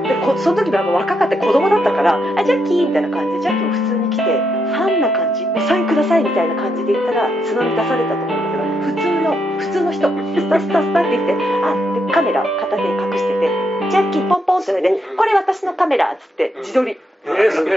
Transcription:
Already playing: E3
0.04 G3 A4
0.22 B4
0.73 G4
1.41 G2 B4
1.60 A4
1.76 B4
2.10 G3
2.45 D4
2.79 D4
3.15 B4
3.49 A3 C5
4.18 C4 E5
4.53 G4
4.88 E5
5.56 A3 D5
5.92 G4
6.25 C4 C5
6.94 B4
7.12 A4
7.28 G4
7.60 E3 G4
7.78 G4
8.29 G3 A4
8.63 D4
8.97 A4
9.32 G4
9.65 G2
10.01 D4
10.35 G3
10.69 D4 G4
10.96 B4
11.04 D4 A4
11.40 B4
11.74 G2
12.08 G3 C5
12.45 D5
12.78 G3 B4
13.12 B4
13.46 A4
13.80 G2 G4
14.14 G3

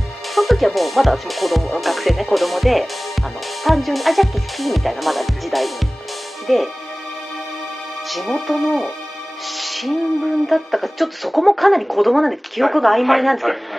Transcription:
Already playing: G#4 D5 F5 A#5
0.24 open hi-hat
0.51 kick
0.77 open hi-hat
1.04 kick
1.30 open hi-hat
1.56 kick
1.83 open hi-hat
2.09 G5, kick
2.37 open hi-hat
2.63 kick
2.90 open hi-hat
3.18 kick
3.42 open hi-hat
3.69 kick
3.96 open hi-hat
4.23 kick
4.37 kick
4.49 open hi-hat
4.76 kick
5.02 open hi-hat
5.29 kick
5.55 open hi-hat
5.82 kick
6.08 open hi-hat
6.34 D#4 D#5 G5 D6

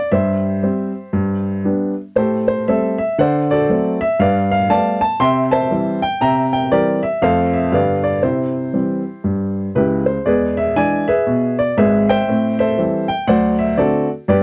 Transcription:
Already playing: D5
0.12 G2 G4 C5 E5
0.63 G3 C4
1.13 G2
1.64 G3 B3 D4
2.16 A2 G4 A4 C5
2.48 C5
2.68 G3 A3 C4 A4 C5 E5
2.98 E5
3.18 D3 C5 D5 F#5
3.51 F#4 A4 D5
3.70 F#3 A3 C4
4.01 E5
4.19 G2 B4 D5 F5
4.51 F5
4.69 G3 A3 B3 D5 F5 A5
5.01 A5
5.20 C3 E5 G5 C6
5.51 C5 E5 A5
5.71 E3 G3 C4
6.02 G5
6.21 C3 E5 G5 A#5
6.53 G5
6.72 E3 G3 C4 G4 A#4 D5
7.03 E5
7.22 F2 F3 A3 C4 A4 C5 F5
7.53 E5
7.72 G2 D3 G3 B3 B4 D5 F5
8.04 D5
8.22 C3 E4 G4 C5
8.73 E3 G3 C4
9.24 G2
9.75 C#2 C#3 E4 G4 B4
10.06 C5
10.25 E2 G#3 G#4 B4 D5
10.57 E5
10.76 E3 G#3 D4 D5 E5 G#5
11.08 G#4 B4 E5
11.27 B2
11.59 D5
11.77 G#1 G#2 G#4 B4 E5
12.09 C5 E5 G5
12.28 A2 C4
12.59 A4 C5 E5
12.78 E3 G3 C4
13.08 G5
13.27 D2 F#3 C5 D5 F#5
13.59 E5
13.77 D3 A3 C4 F#4 A4 D5
14.28 G2 B3 G4 B4 D5

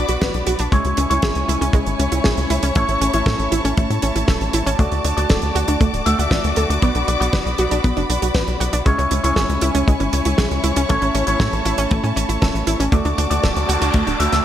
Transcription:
Already playing: B3 D4 F#4 D5 B5 D6
0.08 B1 F#4, closed hi-hat
0.21 A1 B4, kick, snare, closed hi-hat
0.34 B1, closed hi-hat
0.47 B1 F#4, closed hi-hat
0.59 B1 D4, closed hi-hat
0.72 C#2 G#3 C#4 E4 C#5 G#5 C#6, kick, closed hi-hat
0.85 C#2, closed hi-hat
0.97 C#2 C#4, closed hi-hat
1.10 C#2 G#3 C#4 E4 C#5, closed hi-hat
1.22 G#1 G#4, kick, snare, closed hi-hat
1.35 C#2, closed hi-hat
1.49 C#2 E4, closed hi-hat
1.61 C#2 C#4, closed hi-hat
1.73 C#2 G#3, kick, closed hi-hat
1.86 G#1, closed hi-hat
1.99 C#2 C#4, closed hi-hat
2.12 C#2 E4, closed hi-hat
2.24 B1 G#4, kick, snare, closed hi-hat
2.37 C#2, closed hi-hat
2.50 C#2 E4, closed hi-hat
2.63 C#2 C#4, closed hi-hat
2.75 A1 A3 C#4 E4 C#5 A5, kick, closed hi-hat
2.88 A1, closed hi-hat
3.01 A1 C#4, closed hi-hat
3.13 A1 A3 C#4 E4 C#5, closed hi-hat
3.26 A2 A4, kick, snare, closed hi-hat
3.39 A1, closed hi-hat
3.52 A1 E4, closed hi-hat
3.65 A1 C#4, closed hi-hat
3.77 A1 A3, kick, closed hi-hat
3.90 A2, closed hi-hat
4.02 A1 C#4, closed hi-hat
4.16 A1 E4, closed hi-hat
4.28 E1 A4, kick, snare, closed hi-hat
4.41 A1, closed hi-hat
4.53 A1 E4, closed hi-hat
4.66 A1 C#4, closed hi-hat
4.79 D2 A3 D4 F#4 D5 D6, kick, closed hi-hat
4.92 D2, closed hi-hat
5.05 D2 D4, closed hi-hat
5.17 D2 A3 D4 F#4 D5, closed hi-hat
5.30 D1 A4, kick, snare, closed hi-hat
5.42 D2, closed hi-hat
5.55 D2 F#4, closed hi-hat
5.68 D2 D4, closed hi-hat
5.81 D2 A3, kick, closed hi-hat
5.94 D1, closed hi-hat
6.06 D2 A3 D4 F#4 E5, closed hi-hat
6.18 D2 A3 D4 F#4 E5 F#5, closed hi-hat
6.31 A1 D5, kick, snare, closed hi-hat
6.44 D2, closed hi-hat
6.56 D2 A4, closed hi-hat
6.70 D2 D4, closed hi-hat
6.82 B1 B3 D4 F#4 D5 B5, kick, closed hi-hat
6.95 B1 D4, closed hi-hat
7.08 B1 D4, closed hi-hat
7.20 B1 B3 D4 F#4 D5, closed hi-hat
7.33 F#1 B4, kick, snare, closed hi-hat
7.46 B1, closed hi-hat
7.58 B1 F#4, closed hi-hat
7.71 B1 D4, closed hi-hat
7.84 B1 B3, kick, closed hi-hat
7.97 F#1 D4, closed hi-hat
8.10 B1 D4, closed hi-hat
8.22 B1 F#4, closed hi-hat
8.34 A1 B4, kick, snare, closed hi-hat
8.48 B1, closed hi-hat
8.60 B1 F#4, closed hi-hat
8.73 B1 D4, closed hi-hat
8.85 C#2 G#3 C#4 E4 C#5 G#5 C#6, kick, closed hi-hat
8.98 C#2 C#4, closed hi-hat
9.11 C#2 C#4, closed hi-hat
9.23 C#2 G#3 C#4 E4 C#5, closed hi-hat
9.36 G#1 G#4, kick, snare, closed hi-hat
9.49 C#2, closed hi-hat
9.61 C#2 E4, closed hi-hat
9.75 C#2 C#4, closed hi-hat
9.87 C#2 G#3, kick, closed hi-hat
10.00 G#1 C#4, closed hi-hat
10.13 C#2 C#4, closed hi-hat
10.25 C#2 E4, closed hi-hat
10.38 B1 G#4, kick, snare, closed hi-hat
10.51 C#2, closed hi-hat
10.64 C#2 E4, closed hi-hat
10.76 C#2 C#4, closed hi-hat
10.89 A1 A3 C#4 E4 C#5 A5, kick, closed hi-hat
11.02 A1 C#4, closed hi-hat
11.15 A1 C#4, closed hi-hat
11.27 A1 A3 C#4 E4 C#5, closed hi-hat
11.40 A2 A4, kick, snare, closed hi-hat
11.53 A1, closed hi-hat
11.65 A1 E4, closed hi-hat
11.78 A1 C#4, closed hi-hat
11.91 A1 A3, kick, closed hi-hat
12.04 A2 C#4, closed hi-hat
12.16 A1 C#4, closed hi-hat
12.29 A1 E4, closed hi-hat
12.42 E1 A4, kick, snare, closed hi-hat
12.54 A1, closed hi-hat
12.67 A1 E4, closed hi-hat
12.80 A1 C#4, closed hi-hat
12.92 D2 A3 D4 F#4 D5 A5 D6, kick, closed hi-hat, noise sweep
13.05 D2 D4, closed hi-hat
13.18 D2 D4, closed hi-hat
13.30 D2 A3 D4 F#4 D5, closed hi-hat
13.43 D1 A4, kick, snare, closed hi-hat
13.56 D2, closed hi-hat
13.69 D2 F#4, closed hi-hat
13.82 D2 D4, closed hi-hat
13.94 D2 A3, kick, closed hi-hat
14.07 D1 D4, closed hi-hat
14.19 D2 A3 D4 F#4 E5, closed hi-hat
14.32 D2 A3 D4 F#4 E5, snare, closed hi-hat

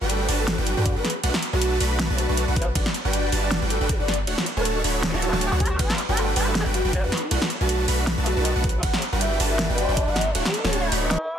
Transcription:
0.01 G1 G3 D4 F#4 B4 G5
0.10 A4, closed hi-hat
0.29 G1 G3 D4 F#4 B4 A5, open hi-hat
0.39 A4
0.48 snare, closed hi-hat
0.58 G1 G3 D4 F#4 B4 G5
0.67 F#4, closed hi-hat
0.77 G2 G3 D4 F#4 B4 G5
0.86 kick, closed hi-hat
0.96 G1 G3 D4 F#4 B4 F#5
1.05 snare, closed hi-hat
1.10 closed hi-hat
1.24 B1 A3 D4 F#4 B4 F#5, closed hi-hat, ride
1.34 snare
1.43 closed hi-hat
1.53 B1 A3 D4 F#4 B4 A5
1.62 closed hi-hat
1.80 B1 A3 D4 F#4 B4 B5, open hi-hat
1.99 snare, closed hi-hat
2.10 B1 A3 D4 F#4 B4 A5
2.18 F#4, closed hi-hat
2.29 B1 A3 D4 F#4 B4 A5
2.37 closed hi-hat
2.48 B1 A3 D4 F#4 B4 F#5
2.56 B4, kick, closed hi-hat
2.62 closed hi-hat
2.75 G1 G3 D4 F#4 B4 D5 F#5, kick, closed hi-hat, ride
2.86 snare
2.94 closed hi-hat
3.05 G1 G3 D4 F#4 B4 G5
3.13 D5, closed hi-hat
3.32 G1 G3 D4 F#4 B4 A5, open hi-hat
3.43 D5
3.51 snare, closed hi-hat
3.62 G1 G3 D4 F#4 B4 G5
3.70 A4, closed hi-hat
3.81 G1 G3 D4 F#4 B4 G5
3.89 kick, closed hi-hat
4.00 G1 G3 D4 F#4 B4 D5 F#5
4.08 snare, closed hi-hat
4.14 closed hi-hat
4.27 D1 A3 D4 F#4 C#5 F#5, closed hi-hat, ride
4.38 snare
4.46 closed hi-hat
4.57 D1 A3 D4 F#4 A4 C#5 A5
4.65 closed hi-hat
4.84 D1 A3 D4 F#4 C#5 B5, open hi-hat
5.03 snare, closed hi-hat
5.14 D1 A3 D4 F#4 C#5 A5
5.22 F#4, closed hi-hat
5.33 D1 A3 D4 F#4 C#5 A5, snare
5.41 closed hi-hat
5.52 D2 A3 D4 F#4 C#5 F#5
5.60 G4, kick, closed hi-hat
5.66 closed hi-hat
5.79 G1 G3 D4 F#4 B4 F#5, kick, closed hi-hat, ride
5.90 snare
5.98 closed hi-hat
6.09 G1 G3 D4 F#4 B4 G5
6.17 A4, closed hi-hat
6.36 G1 G3 D4 F#4 B4 A5, open hi-hat
6.47 A4
6.55 snare, closed hi-hat
6.66 G1 G3 D4 F#4 B4 G5
6.74 F#4, closed hi-hat
6.85 G1 G3 D4 F#4 B4 G5
6.93 kick, closed hi-hat
7.04 G2 G3 D4 F#4 B4 F#5
7.12 snare, closed hi-hat
7.17 closed hi-hat
7.31 B1 A3 D4 F#4 B4 F#5, closed hi-hat, ride
7.42 snare
7.50 closed hi-hat
7.61 B1 A3 D4 F#4 B4 A5
7.69 closed hi-hat
7.88 B1 A3 D4 F#4 B4 B5, open hi-hat
8.07 snare, closed hi-hat
8.18 B1 A3 D4 F#4 B4 A5
8.26 F#4, closed hi-hat
8.37 B1 A3 D4 F#4 B4 A5
8.45 closed hi-hat
8.56 B1 A3 D4 F#4 B4 F#5
8.64 B4, kick, closed hi-hat
8.69 closed hi-hat
8.83 G1 G3 D4 F#4 B4 F#5, kick, closed hi-hat, ride
8.94 snare
9.02 closed hi-hat
9.13 G1 G3 D4 F#4 B4 G5
9.21 E5, closed hi-hat
9.40 G1 G3 D4 F#4 B4 A5, open hi-hat
9.50 E5
9.59 snare, closed hi-hat
9.70 G1 G3 D4 F#4 B4 G5
9.78 D5, closed hi-hat
9.89 G1 G3 D4 F#4 B4 G5
9.97 kick, closed hi-hat
10.08 G1 G3 D4 F#4 B4 F#5
10.16 snare, closed hi-hat
10.21 closed hi-hat
10.35 D1 A3 D4 F#4 C#5 F#5, closed hi-hat, ride
10.45 snare
10.54 closed hi-hat
10.64 D1 A3 D4 F#4 C#5 A5, snare
10.73 closed hi-hat
10.92 D1 A3 D4 F#4 C#5 B5, open hi-hat
11.11 snare, closed hi-hat

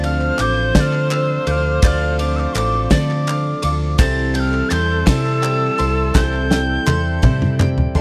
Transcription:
Already playing: D2 D3 F3 A3 C4 D4 F4 A4 C5 D5
0.04 F3 C4 D4 A4 C5 F5 F6, ride
0.21 clap
0.39 A1 F3 A3 C4 D4 F4 A4 C5 D6 G6, clap, ride
0.75 D3 F3 A3 C4 D4 F4 A4 D5 G6, kick, snare, ride
0.80 F6
0.93 clap
1.10 F3 C4 D4 A4 C5 F5 E6, clap, ride
1.47 D2 F3 C4 D4 F4 A4 C5 D6 G6, ride
1.51 F6
1.82 D2 D3 F3 A3 C4 D4 F4 A4 C5 D5 G6, kick, clap, ride
1.87 F6
2.19 F3 C4 D4 A4 C5 F5 D6, ride
2.36 D6 E6, clap
2.53 A1 F3 A3 C4 D4 F4 A4 C5 C6 D6, clap, ride
2.90 D3 F3 A3 C4 D4 F4 A4 C5 D5 D6, kick, snare, ride
3.11 clap
3.27 F3 C4 D4 A4 C5 F5, clap, ride
3.62 D2 F3 C4 D4 F4 A4 D5 D6, ride
3.98 C2 C3 E3 G3 C4 E4 A4 C5 A6, kick, clap, ride
4.34 G3 C4 E4 A4 C5 G5 G6, ride
4.40 F6
4.54 clap
4.69 E2 G3 C4 E4 A4 C5 C6 G6 A6, clap, ride
5.06 C3 E3 G3 C4 E4 A4 C5 D5 E6, kick, snare, ride
5.26 clap
5.42 G3 C4 E4 A4 C5 G5, clap, ride
5.78 C2 G3 C4 E4 A4 C5 C6, ride
6.14 C2 C3 E3 G3 C4 E4 A4 C5 G6, kick, snare, clap
6.33 clap
6.50 G3 C4 E4 A4 C5 G5, snare
6.86 E2 G3 C4 E4 A4 D5 C6, clap, high tom
7.22 C3 E3 G3 C4 E4 A4 C5, kick, mid tom
7.42 mid tom
7.59 G3 C4 E4 A4 D5 G5, clap, mid tom
7.78 floor tom
7.95 C2 G3 C4 E4 A4 D5 C6, floor tom

